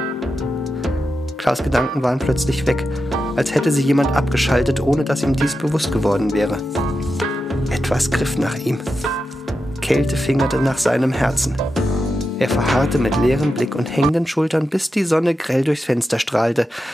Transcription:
Already playing: tine electric piano F3 G3 A3 C4 E4 F4 G4 A4, clean electric guitar F4 G4 C5 E5
0.22 upright bass D2, kick
0.38 upright bass A#1, tine electric piano C4 A4, cross-stick, closed hi-hat
0.66 closed hi-hat
0.84 upright bass D#2, tine electric piano D#4 C5, kick, closed hi-hat
1.28 closed hi-hat
1.57 upright bass D#2, kick, closed hi-hat
1.74 clean electric guitar A#3 D#4 G4 D5, cross-stick, closed hi-hat
2.04 muted upright bass stroke, closed hi-hat
2.21 upright bass C2, tine electric piano F3 G3 D4 A#4, kick, closed hi-hat
2.48 cross-stick, closed hi-hat
2.66 tine electric piano D4 A#4, muted clean electric guitar stroke, closed hi-hat
2.96 closed hi-hat
3.12 upright bass A#1, tine electric piano A3 F4, clean electric guitar A#3 D#4 G4 D5, kick, closed hi-hat
3.40 closed hi-hat
3.57 tine electric piano A#3 G4, cross-stick, closed hi-hat
4.03 upright bass C2, clean electric guitar A#3 D#4 G4 D5, tine electric piano C4 A4, cross-stick, closed hi-hat
4.32 closed hi-hat
4.49 upright bass F1, tine electric piano F4 C#5, kick, closed hi-hat
4.93 tine electric piano D#3 A3, closed hi-hat
4.97 tine electric piano C#4
5.22 upright bass F1, kick, closed hi-hat
5.38 clean electric guitar A3 D#4 G#4, cross-stick, closed hi-hat
5.42 clean electric guitar C#5
5.67 muted upright bass stroke, closed hi-hat
5.84 upright bass G#1, tine electric piano C#4 A4, kick, closed hi-hat
6.12 cross-stick, closed hi-hat
6.29 tine electric piano A4, closed hi-hat
6.34 tine electric piano C#4
6.59 closed hi-hat
6.75 upright bass F1, tine electric piano G#3 F4, clean electric guitar A3 D#4 G#4 C#5, kick, closed hi-hat
7.02 upright bass F2, closed hi-hat
7.20 clean electric guitar A3 D#4, tine electric piano C#4 G#4, cross-stick, closed hi-hat
7.24 clean electric guitar G#4 C#5
7.50 upright bass F1, kick
7.66 upright bass F1, cross-stick, closed hi-hat
7.94 closed hi-hat
8.12 upright bass A#1, tine electric piano D3 A3 C4 A4, kick, closed hi-hat
8.41 closed hi-hat
8.56 closed hi-hat
8.86 upright bass A#1, kick, closed hi-hat
9.01 clean electric guitar A3, cross-stick, closed hi-hat
9.05 clean electric guitar D4 F4 C5
9.31 muted upright bass stroke, closed hi-hat
9.48 upright bass A1, kick, closed hi-hat
9.76 cross-stick, closed hi-hat
9.94 upright bass C2, tine electric piano E3 A#3 D4 G4 D5, muted clean electric guitar stroke, closed hi-hat
10.23 upright bass A#1, closed hi-hat
10.39 clean electric guitar A#3 D4 E4 C5, kick, closed hi-hat
10.67 upright bass D2, closed hi-hat
10.84 cross-stick, closed hi-hat
11.14 upright bass C2, kick, closed hi-hat
11.30 upright bass C2, cross-stick, open hi-hat
11.58 upright bass D2, clean electric guitar A#3 D4 E4 C5, closed hi-hat
11.76 upright bass G1, tine electric piano G3 A#3 D4 F4 A4, kick, closed hi-hat, crash, shaker
12.05 shaker
12.21 closed hi-hat, shaker
12.50 upright bass A1, tine electric piano G3 A#3 D4 F4 C5, kick, closed hi-hat, shaker
12.66 upright bass G1, finger snap, snare, clap, closed hi-hat, shaker
12.95 closed hi-hat, shaker
13.12 upright bass A#1, clean electric guitar A#3 F4 A4 D5, kick, closed hi-hat, shaker
13.40 snare, closed hi-hat, shaker
13.58 muted clean electric guitar stroke, closed hi-hat, shaker
13.86 muted upright bass stroke, closed hi-hat, shaker
14.02 upright bass A#1, clean electric guitar A#3 F4 A4 D5, kick, closed hi-hat, shaker

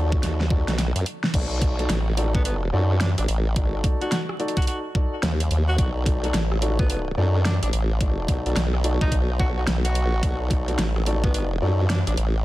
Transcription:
Already playing: wobble bass D#2
0.12 kick
0.23 wobble bass D#2, snare, closed hi-hat
0.40 snare
0.50 grand piano D#4 F#4 A4 D5, kick
0.68 wobble bass B1, snare, closed hi-hat
0.78 snare, closed hi-hat
0.95 wobble bass F#2, closed hi-hat
1.06 closed hi-hat
1.24 snare
1.34 wobble bass B1, grand piano D#4 F#4 A4 D5, kick, closed hi-hat, crash
1.62 grand piano D#4 F#4 A4 D5, kick, closed hi-hat
1.79 grand piano D#4 F#4 A4 D5, closed hi-hat
1.89 wobble bass A1, snare, closed hi-hat
2.17 grand piano D#4 F#4 A4 D5, closed hi-hat
2.35 tenor saxophone B3, grand piano D#4 F#4 D5, kick
2.45 tenor saxophone B3, closed hi-hat
2.73 wobble bass F#2, grand piano D#4 F#4 A4 D5
3.01 tenor saxophone D4, snare, closed hi-hat
3.18 wobble bass A1, tenor saxophone D4, cross-stick, closed hi-hat
3.28 wobble bass A1, closed hi-hat
3.56 grand piano D#4 F#4 A4 D5, kick, closed hi-hat
3.84 grand piano D#4 F#4 A4 D5, kick, closed hi-hat
4.01 grand piano D#4 F#4 A4 D5, tenor saxophone F#4, closed hi-hat
4.12 tenor saxophone F#4, snare, closed hi-hat
4.29 cross-stick
4.39 grand piano D#4 F#4 A4 D5, closed hi-hat
4.48 closed hi-hat
4.57 grand piano D#4 F#4 D5, tenor saxophone F#4, kick, closed hi-hat
4.62 closed hi-hat
4.67 tenor saxophone F#4, closed hi-hat
4.95 grand piano D#4 F#4 A4 D5, kick
5.23 wobble bass D#2, snare, closed hi-hat
5.40 closed hi-hat
5.51 wobble bass D#2, closed hi-hat
5.68 tenor saxophone F#4
5.78 wobble bass B1, grand piano D#4 F#4 A4 D5, tenor saxophone F#4, kick, closed hi-hat
6.06 grand piano D#4 F#4 A4 D5, kick, closed hi-hat
6.24 grand piano D#4 F#4 A4 D5, closed hi-hat
6.34 wobble bass A1, snare, closed hi-hat
6.52 cross-stick
6.62 grand piano D#4 F#4 A4 D5, closed hi-hat
6.79 tenor saxophone B3, grand piano F#4 A4 D5, kick
6.90 tenor saxophone B3, closed hi-hat
7.17 wobble bass F#2, grand piano D#4 F#4 A4 D5
7.45 tenor saxophone D4, snare, closed hi-hat
7.62 wobble bass A1, tenor saxophone D4, cross-stick, closed hi-hat
7.73 wobble bass A1, closed hi-hat
8.01 grand piano D#4 F#4 A4 D5, kick, closed hi-hat
8.28 wobble bass B1, grand piano D#4 F#4 A4 D5, kick, closed hi-hat
8.46 wobble bass B1, grand piano D#4 F#4 A4 D5, closed hi-hat
8.56 wobble bass B1, snare, closed hi-hat
8.74 cross-stick
8.84 grand piano D#4 F#4 A4 D5, closed hi-hat
9.01 wobble bass B1, tenor saxophone D#4, kick
9.12 wobble bass B1, kick, closed hi-hat
9.39 grand piano D#4 F#4 A4 D5, tenor saxophone F#4, kick
9.57 tenor saxophone F#4
9.67 wobble bass B1, snare, closed hi-hat
9.85 tenor saxophone F#4, closed hi-hat
9.95 closed hi-hat
10.23 wobble bass B1, grand piano D#4 F#4 A4 D5, kick, closed hi-hat
10.51 grand piano D#4 F#4 A4 D5, kick, closed hi-hat
10.68 grand piano D#4 F#4 A4 D5, closed hi-hat
10.79 wobble bass A1, snare, closed hi-hat
10.96 cross-stick
11.06 grand piano D#4 F#4 A4 D5, closed hi-hat
11.24 tenor saxophone B3, grand piano D#4 F#4 A4 D5, kick
11.34 tenor saxophone B3, closed hi-hat
11.62 wobble bass F#2, grand piano D#4 F#4 A4 D5
11.89 tenor saxophone D4, snare, closed hi-hat
12.07 wobble bass A1, tenor saxophone D4, cross-stick, closed hi-hat
12.17 wobble bass A1, closed hi-hat

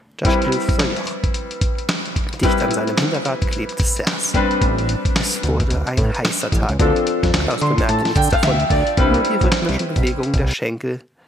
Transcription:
0.24 grand piano G3 C4 E4 B4, kick, closed hi-hat
0.42 closed hi-hat
0.52 closed hi-hat
0.69 kick, closed hi-hat
0.79 snare, clap, closed hi-hat
0.96 closed hi-hat
1.07 closed hi-hat
1.24 kick, closed hi-hat
1.34 closed hi-hat
1.51 closed hi-hat
1.61 kick, closed hi-hat
1.78 closed hi-hat
1.89 snare, clap, closed hi-hat
2.05 closed hi-hat
2.16 kick, closed hi-hat
2.33 closed hi-hat
2.42 grand piano G3 C4 E4 B4, kick, closed hi-hat
2.60 closed hi-hat
2.71 closed hi-hat
2.87 closed hi-hat
2.98 snare, clap, closed hi-hat
3.14 closed hi-hat
3.25 closed hi-hat
3.42 kick, closed hi-hat
3.53 closed hi-hat
3.69 closed hi-hat
3.80 kick, closed hi-hat
3.97 closed hi-hat
4.07 snare, clap, closed hi-hat
4.24 closed hi-hat
4.34 grand piano G3 C4 D4 B4, kick, closed hi-hat
4.51 closed hi-hat
4.61 analog synth bass A1, kick, closed hi-hat
4.78 closed hi-hat
4.89 closed hi-hat
5.05 kick, closed hi-hat
5.16 snare, clap, closed hi-hat
5.33 closed hi-hat
5.43 analog synth bass D2, closed hi-hat
5.60 kick, closed hi-hat
5.70 analog synth bass D2, closed hi-hat
5.87 closed hi-hat
5.97 analog synth bass A2, kick, closed hi-hat
6.15 closed hi-hat
6.25 snare, clap, closed hi-hat
6.41 closed hi-hat
6.52 analog synth bass A1, kick, closed hi-hat
6.69 analog synth bass C#2, closed hi-hat
6.79 analog synth bass D2, grand piano F3 C4 D4 A4, kick, closed hi-hat
6.96 closed hi-hat
7.07 closed hi-hat
7.23 analog synth bass F2, kick, snare, closed hi-hat
7.34 analog synth bass D2, snare, clap, closed hi-hat
7.51 closed hi-hat
7.61 analog synth bass D3, grand piano C6, closed hi-hat
7.78 kick, closed hi-hat
7.89 analog synth bass A2, grand piano A5, closed hi-hat
8.05 snare, closed hi-hat
8.16 analog synth bass D3, grand piano G5, kick, closed hi-hat
8.32 grand piano F5, kick, closed hi-hat
8.43 analog synth bass D2, grand piano E5, snare, clap, closed hi-hat
8.60 closed hi-hat
8.70 analog synth bass D2, grand piano D5, kick, closed hi-hat
8.87 closed hi-hat
8.97 analog synth bass C2, grand piano G3 C4 D4 B4, kick, closed hi-hat
9.05 grand piano E4
9.14 closed hi-hat
9.25 closed hi-hat
9.41 analog synth bass B1, kick, closed hi-hat
9.52 snare, clap, closed hi-hat
9.69 analog synth bass C2, closed hi-hat
9.79 closed hi-hat
9.96 analog synth bass B1, kick, closed hi-hat
10.07 closed hi-hat
10.23 closed hi-hat
10.34 analog synth bass C2, kick, closed hi-hat
10.51 closed hi-hat

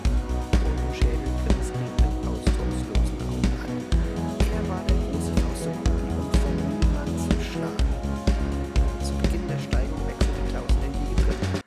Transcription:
Already playing: analog synth pad F#4
0.05 analog synth bass B1, analog synth pad B3 D#4, kick, closed hi-hat
0.17 closed hi-hat
0.29 analog synth bass B1, closed hi-hat
0.42 closed hi-hat
0.53 kick, snare
0.65 analog synth bass B1, closed hi-hat
0.78 analog synth bass B1, closed hi-hat
0.90 closed hi-hat
1.02 analog synth bass B1, kick, closed hi-hat
1.14 closed hi-hat
1.26 analog synth bass B1, closed hi-hat
1.38 analog synth bass B1, closed hi-hat
1.50 analog synth bass B1, kick, snare
1.62 closed hi-hat
1.74 analog synth bass B2, closed hi-hat
1.87 closed hi-hat
1.99 analog synth bass B1, kick, closed hi-hat
2.11 closed hi-hat
2.23 analog synth bass B1, closed hi-hat
2.35 closed hi-hat
2.47 kick, snare
2.59 analog synth bass B1, closed hi-hat
2.71 analog synth bass B1, closed hi-hat
2.83 closed hi-hat
2.95 analog synth bass B1, kick, closed hi-hat
3.07 closed hi-hat
3.19 analog synth bass B1, closed hi-hat
3.31 analog synth bass B1, closed hi-hat
3.44 analog synth bass B1, kick, snare
3.56 closed hi-hat
3.68 analog synth bass B2, closed hi-hat
3.80 closed hi-hat
3.92 analog synth bass E2, analog synth pad F#3 G#3 E4 G#4, kick, closed hi-hat
4.04 closed hi-hat
4.16 analog synth bass E2, closed hi-hat
4.29 closed hi-hat
4.40 kick, snare
4.52 analog synth bass E2, closed hi-hat
4.65 analog synth bass E2, closed hi-hat
4.77 closed hi-hat
4.89 analog synth bass E2, kick, closed hi-hat
5.01 closed hi-hat
5.13 analog synth bass E2, closed hi-hat
5.25 analog synth bass E2, closed hi-hat
5.37 analog synth bass E2, kick, snare
5.49 closed hi-hat
5.61 analog synth bass E3, closed hi-hat
5.73 closed hi-hat
5.86 analog synth bass E2, kick, closed hi-hat
5.98 closed hi-hat
6.10 analog synth bass E2, closed hi-hat
6.22 closed hi-hat
6.34 kick, snare
6.46 analog synth bass E2, closed hi-hat
6.58 analog synth bass E2, closed hi-hat
6.71 closed hi-hat
6.82 analog synth bass E2, kick, closed hi-hat
6.94 closed hi-hat
7.07 analog synth bass E2, closed hi-hat
7.19 analog synth bass E2, closed hi-hat
7.31 analog synth bass E2, kick, snare
7.43 closed hi-hat
7.55 analog synth bass E3, closed hi-hat
7.67 closed hi-hat
7.79 analog synth bass C#2, analog synth pad C#4 F4, kick, closed hi-hat
7.91 closed hi-hat
8.03 analog synth bass C#2, closed hi-hat
8.16 closed hi-hat
8.27 kick, snare
8.40 analog synth bass C#2, closed hi-hat
8.52 analog synth bass C#2, closed hi-hat
8.64 closed hi-hat
8.76 analog synth bass C#2, kick, closed hi-hat
8.88 closed hi-hat
9.00 analog synth bass C#2, closed hi-hat
9.12 analog synth bass C#2, closed hi-hat
9.24 analog synth bass C#2, kick, snare
9.37 closed hi-hat
9.49 analog synth bass C#3, closed hi-hat
9.61 closed hi-hat
9.73 analog synth bass F#1, analog synth pad A#3 F#4, kick, closed hi-hat
9.85 closed hi-hat
9.97 analog synth bass F#1, closed hi-hat
10.09 closed hi-hat
10.21 kick, snare
10.33 analog synth bass F#1, closed hi-hat
10.45 analog synth bass F#1, open hi-hat
10.58 closed hi-hat
10.69 analog synth bass F#1, kick, closed hi-hat
10.81 closed hi-hat
10.94 analog synth bass F#1, closed hi-hat
11.06 analog synth bass F#1, closed hi-hat
11.18 analog synth bass F#1, kick, snare
11.30 snare
11.42 analog synth bass F#2, snare
11.54 snare

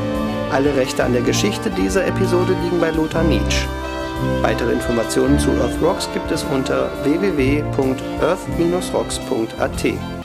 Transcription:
Already playing: double bass section A1, cello section A2, harp A2 D4, bassoon F#3, viola section A3, clarinet D4, violin section C5, oboe A5, flute section D6
0.09 harp F#3
0.28 french horn section F#3 D4, harp A3, viola section D4, violin section F#5
0.46 harp D4, violin section A#4
0.65 french horn section F#3 D4, viola section C4, harp F#4, violin section A4 F#5
0.83 harp D4
0.99 double bass section A#1, harp A#2, cello section A#2, bassoon G3, viola section A#3, clarinet D4, violin section G4, oboe G5, flute section D6
1.17 harp A#3
1.35 harp G3, french horn section G3 D4, violin section F4 G5
1.53 harp D4, violin section A4
1.72 french horn section G3 D4, violin section G4 G5, harp G4
2.06 double bass section A#1, harp A#2, cello section A#2, viola section G3, violin section A#4
2.23 harp A#3
2.41 harp G3, french horn section G3 D4, viola section D4, violin section G5
2.79 french horn section G3 D4, viola section A#3, harp G4, violin section G5
2.96 harp D4
3.12 double bass section C2, timpani C3, cello section C3, harp C3, french horn section G3 E4, bassoon G3, viola section A3, clarinet E4, violin section C5, oboe G5, flute section C6
3.30 harp G3
3.46 viola section G3, harp C4, violin section D5 E5
3.65 harp E4
3.83 harp G4, violin section E5
4.01 harp E4
4.18 double bass section C2, cello section C3, harp C3, viola section C4, violin section C5
4.53 harp C4, viola section E4, violin section E5
4.71 harp E4, violin section E5
4.90 viola section G4, violin section E5
5.23 double bass section D2, cello section D3, harp D3, french horn section F3 D4, bassoon A3, clarinet D4, viola section F4, violin section D5, flute section A5
5.42 harp A3
5.60 viola section D4, violin section F5
5.78 harp F4, violin section C5
5.96 viola section F4, harp A4, violin section A#4 F5, oboe F5
6.13 harp F4
6.30 double bass section D2, harp D3, cello section D3, violin section A4
6.47 harp A3
6.65 harp D4, viola section G4, violin section D5 F5
6.84 harp F4
7.03 viola section F4, harp A4, violin section F5
7.20 violin section G4
7.37 double bass section A#1, cello section A#2, harp A#2, french horn section F3 D4, bassoon F3, clarinet D4, violin section F4, oboe F5, flute section A#5
7.55 harp F3
7.73 viola section D4, violin section D5 F5
7.92 harp D4
8.10 harp F4, violin section A#4 F5
8.45 double bass section C2, bassoon C3, cello section C3, harp C3, french horn section E3 C4, clarinet C4, viola section C4, violin section A4, oboe E5, flute section G5
8.63 harp G3
8.81 harp C4, viola section E4, violin section G4 E5
9.01 harp E4
9.20 viola section C4, violin section E4 E5
9.40 harp E4
9.57 double bass section F1, cello section F2, bassoon C3, harp F3, french horn section A3 C4, viola section A3, clarinet C4, violin section F4, oboe F5, flute section A5
9.78 harp A3
9.98 french horn section F3, harp C4, violin section A5
10.19 harp F4

